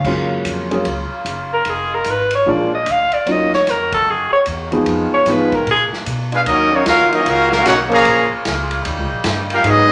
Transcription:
Already playing: F5
0.03 F#2 C#3 F#3 G#3 A#3 F4, kick, crash
0.07 C#4 F4
0.44 F2, hi-hat pedal, ride
0.71 F#3 G#3 A#3 C#4 G#4, ride
0.85 C#2, ride
1.25 F#1, hi-hat pedal, ride
1.53 A#4
1.65 F1 D#3 G#3 B3, ride
1.70 G#4
1.94 A#4
2.04 G#1, hi-hat pedal, ride
2.10 B4
2.31 ride
2.35 C#5
2.46 A#1 D3 F3 G#3 A#3 D4 F4
2.50 D5
2.75 D#5
2.86 D2, hi-hat pedal, ride
2.91 F5
3.12 D5, muted upright bass stroke, ride
3.25 D#2 D#3 F#3 A#3 C#4 D#4 F4 F#4, ride
3.32 D#5
3.53 C#5, snare
3.67 F2 A#4, snare, hi-hat pedal, ride
3.92 A4, kick, ride
4.06 F#2
4.11 G#4
4.32 C#5, muted upright bass stroke
4.46 E2, hi-hat pedal, ride
4.72 F3 G#3 B3 D#4 G#4, ride
4.86 F2 G#3 B3 F4, ride
5.13 C#5, muted upright bass stroke
5.25 G#2 F3 G#3 B3 D#4 F4, snare, hi-hat pedal, ride
5.30 B4
5.52 A#4, kick, ride
5.67 A#2 B2 A#3 D4, ride
5.71 G#4
5.92 muted upright bass stroke, snare
6.06 B2, hi-hat pedal, ride
6.32 G#3 D4 F4 G#4 B4 F5, ride
6.46 D#2 C#3 F#3 A#3 C#4 D#4 F#4 A#4 D#5, ride
6.71 F#3 A#3 C#4 D#4 F#4 C#5
6.86 D#2 C#4 F4 F#4 A#4 F5, snare, hi-hat pedal, ride
7.11 F#3 A#3 C#4 D#4 F#4 A#4 D#5, ride
7.23 C#2 F4, ride
7.28 C#4 F#4 A#4 F5
7.49 F4, snare
7.53 C#4 F#4 A#4 F5
7.63 B1 A#3 C#4 F#4, snare, hi-hat pedal, ride
7.67 D#4 A#4 C#5 F#5
7.88 C#3 F3 A#3 F5, ride
7.92 G#4 C#5 A#5
8.04 A#1 G#3 F4, ride
8.32 muted upright bass stroke
8.45 C#2, snare, hi-hat pedal, ride
8.71 ride
8.84 D#2 G3 A#3 D#4, ride
8.99 C#2
9.11 A#1
9.24 G2, snare, hi-hat pedal, ride
9.50 C#4 F4 G4 A#4 F5, ride
9.63 G#2 D#3 F#3 G#3 B3 D#4 F#4 G#4, ride
9.67 D#5

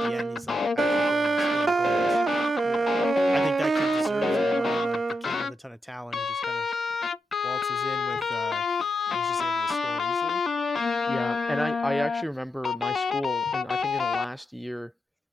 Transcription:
Already playing: A#3
0.06 muted overdriven electric guitar stroke
0.19 muted overdriven electric guitar stroke
0.36 muted overdriven electric guitar stroke
0.49 A#3 D4 G#4 C5
0.66 muted overdriven electric guitar stroke
0.78 A#3 D4 G#4 C5
1.25 muted overdriven electric guitar stroke
1.38 A#3 D4 G#4 D5
1.67 F4, muted overdriven electric guitar stroke
1.84 A#3 D4 G#4 C5
1.97 A#3 D4 G#4 C5
2.14 muted overdriven electric guitar stroke
2.27 A#3 D4 G#4 D5
2.44 muted overdriven electric guitar stroke
2.57 A#3, muted overdriven electric guitar stroke
2.74 muted overdriven electric guitar stroke
2.87 A#3 D4 G#4 C5
3.03 C#4, muted overdriven electric guitar stroke
3.16 C#4 F#4 A#4 C#5
3.63 D#4, muted overdriven electric guitar stroke
3.76 C#4 F#4 A#4 D#5
4.05 G#3, muted overdriven electric guitar stroke
4.22 C#4 F#4 A#4 C#5
4.35 A#3 C#4 F#4 A#4 C#5
4.52 muted overdriven electric guitar stroke
4.65 C#4 F#4 A#4 D#5
4.81 muted overdriven electric guitar stroke
4.94 muted overdriven electric guitar stroke
5.10 muted overdriven electric guitar stroke
5.24 C#4 F#4 A#4 C#5
5.41 muted overdriven electric guitar stroke
6.14 C#5
6.44 A#4
6.73 A#4
7.03 F4
7.33 G#4
7.62 G#4
8.22 A#4
8.52 F4
8.81 G#4
9.11 F4
9.40 E4
9.70 D4
10.00 F4
10.29 F4
10.46 D4
10.76 A#3
12.65 A#4
12.82 G#4
12.95 F#4
13.11 G#4
13.24 A#4
13.54 F#4
13.70 F#4
13.84 G#4
14.00 F4
14.14 F#4

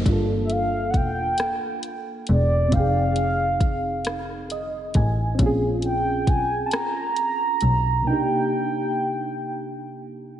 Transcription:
0.02 A#3 D4
0.06 G1 F4, kick, closed hi-hat
0.13 A4
0.45 E5
0.50 F5, closed hi-hat
0.90 F#5, kick, closed hi-hat
0.95 E1 G5
1.38 cross-stick, closed hi-hat
1.83 closed hi-hat
2.27 E1 D5, closed hi-hat
2.68 C4 D#4, kick, closed hi-hat
2.73 F1 F5 G5
2.79 G#4
3.16 closed hi-hat
3.60 kick, closed hi-hat
4.05 cross-stick, closed hi-hat
4.50 D#5, closed hi-hat
4.94 A1 G#5, kick, closed hi-hat
5.35 C4 C#4
5.39 A#1 F4, kick, closed hi-hat
5.46 G#4
5.82 G5, closed hi-hat
6.22 G5
6.27 B1 G#5, kick, closed hi-hat
6.66 A5
6.71 A#5, cross-stick, closed hi-hat
7.16 closed hi-hat
7.61 B1, closed hi-hat
8.02 C3 A#3
8.07 D4 D#4 G5
8.13 G4

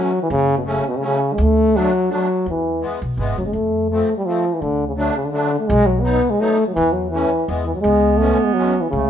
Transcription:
Already playing: E3 F#3 A3 C#4
0.23 E3
0.30 F#1 C#3
0.58 B2
0.65 C#3 F#3 A3 C#4
0.88 B2
0.96 C#3 F#3
1.01 A3 C#4
1.06 C#3
1.33 G#3
1.38 D2
1.42 A3
1.73 F#3 A3 D4
2.09 F#3 A3 D4
2.14 F#3
2.46 E2
2.50 E3
2.80 E3 G#3 B3
3.02 B1
3.17 G#1 E3 G#3 B3
3.37 F#1 F#3
3.46 G#3
3.53 F2 A3
3.90 F3 A3 C4
4.18 G3
4.26 F3 A3 C4
4.53 E3
4.61 D2 D3
4.88 C#3
4.96 D3 F#3 A3 D4
5.15 C#3
5.25 D3
5.31 D3 F#3 A3 D4
5.59 A3
5.67 B1 G#3
5.86 F#3
6.01 F#3 B3 D#4
6.30 G#3
6.39 F#3 A3 B3 D#4
6.68 F#3
6.74 E2 E3
6.93 F#3
7.10 E3 A3 C#4
7.47 E2 E3 G#3 B3
7.65 E3
7.75 F#3
7.81 C#2 G#3
7.86 B3
8.17 E3 G#3 A3 C#4
8.44 G#3
8.54 E3 F#3 G#3
8.58 C#4
8.81 E3
8.90 C#2 C#3
8.95 A3

